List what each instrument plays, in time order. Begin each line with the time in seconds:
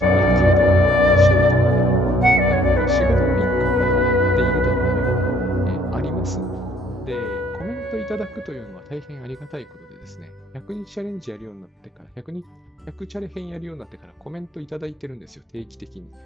Already playing: synth drone B1 F#2, native american-style wooden flute D5
0.56 native american-style wooden flute D5
2.22 native american-style wooden flute F#5
2.39 native american-style wooden flute D5
2.53 native american-style wooden flute C#5
2.64 native american-style wooden flute D5
2.77 native american-style wooden flute B4
2.88 native american-style wooden flute D5
3.00 native american-style wooden flute C#5
3.13 native american-style wooden flute B4
7.10 native american-style wooden flute B4
7.61 native american-style wooden flute C#5
8.48 native american-style wooden flute C#5
8.56 native american-style wooden flute B4